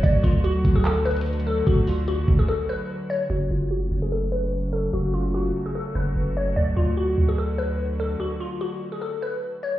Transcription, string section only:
\new Staff \with { instrumentName = "String section" } { \clef bass \time 4/4 \key fis \minor \tempo 4 = 147 << { <fis a fis'>1~ | <fis a fis'>1 | <fis a fis'>1~ | <fis a fis'>1~ |
<fis a fis'>1~ | <fis a fis'>1 | } \\ { d1~ | d1 | cis1~ | cis1 |
d1~ | d1 | } >> }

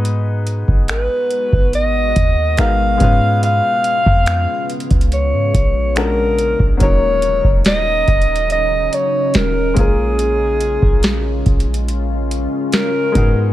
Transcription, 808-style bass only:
\new Staff \with { instrumentName = "808-style bass" } { \clef bass \time 4/4 \key ees \minor \tempo 4 = 71 aes,8. aes,,8 r8 aes,,8. ees,8 aes,,8 aes,8~ | aes,16 r8 f,8 r8 des,8 aes,16 bes,,4~ bes,,16 bes,,16 | ees,,8. ees,,8. ees,,4 r8 ees,,8 bes,,8~ | bes,,8. bes,,8. bes,,4~ bes,,16 r8. aes,8 | }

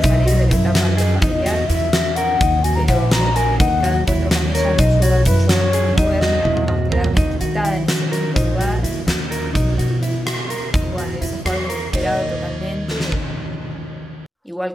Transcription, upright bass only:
\new Staff \with { instrumentName = "Upright bass" } { \clef bass \time 5/8 \key ees \phrygian \tempo 4 = 126 b,,4 fis,4. | e,4 e,4. | ees,4 bes,,4. | ees,4 ees,4. |
b,,4 fis,4. | e,4 e,4. | ees,8 ees2 | bes,,4 ees,8 ees,4 |
b,,8 b,2 | e,4 e,8 e,4 | ees,2~ ees,8~ | ees,2~ ees,8 | }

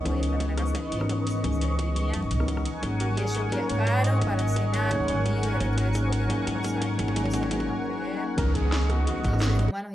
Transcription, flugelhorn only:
\new Staff \with { instrumentName = "Flugelhorn" } { \time 4/4 \key cis \dorian \tempo 4 = 173 r1 | r1 | r8 fis'8 gis'4 ais'8 cis''4 dis''8~ | dis''4. cis''2 r8 |
r1 | r1 | ais'8 gis'4 fis'8 fis'2 | }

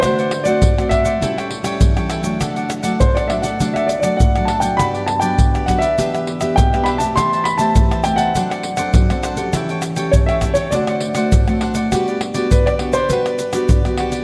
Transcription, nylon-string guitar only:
\new Staff \with { instrumentName = "Nylon-string guitar" } { \time 4/4 \key d \mixolydian \tempo 4 = 101 << { <a c' fis'>8 r16 <a c' fis'>8 <a c' fis'>8. <g cis' e'>8 r16 <g cis' e'>8 <g cis' e'>8 <fis a d'>16~ | <fis a d'>8. <fis a d'>8. <fis a d'>16 r16 <fis a d'>8 r16 <fis a d'>8 <fis a d'>8 <fis b d'>16~ | <fis b d'>8. <fis b d'>8. <fis b d'>16 r16 <b d' g'>8. <b d' g'>8 <b d' g'>8 <a c' g'>16~ | <a c' g'>8. <a c' g'>8. <a c' g'>8 <c' d' a'>8 r16 <c' d' a'>8 <c' d' a'>8 <cis' g' a'>16~ |
<cis' g' a'>8. <cis' g' a'>8. <cis' g' a'>8 <a c' fis'>8. <a c' fis'>8 <a c' fis'>8. | <b d' fis'>8. <b d' fis'>8. <b d' fis'>16 r16 <b d' fis'>8 r16 <b d' fis'>8 <b d' fis'>8. | } \\ { d4 a,4 a,4 e4 | d4 a,4 d4 a,4 | g,4 d4 e4 r4 | e4 e4 fis4 fis4 |
e4 e4 d4 a,4 | g4 d4 g4 d4 | } >> }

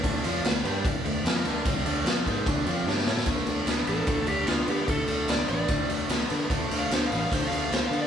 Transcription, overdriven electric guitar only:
\new Staff \with { instrumentName = "Overdriven electric guitar" } { \time 4/4 \key d \minor \tempo 4 = 148 <d a d'>8 <f c' f'>8 <d a>8 <g d' g'>8 r8 <d a>8 <f c' f'>8 <d a d'>8 | <c g c'>8 <d a d'>8 <f c' f'>8 <gis ees' gis'>8 <d a d'>8 <f c' f'>8 <g d' g'>8 <a e' a'>8 | <d a>4 <d b>8 <d b>8 <d a>4 <d b>8 <d b>8 | <d a>4 <d b>8 <d b>8 <d a>4 <d b>8 <d b>8 |
<d a>4 <d b>8 <d b>8 <d a>4 <d b>8 <d b>8 | }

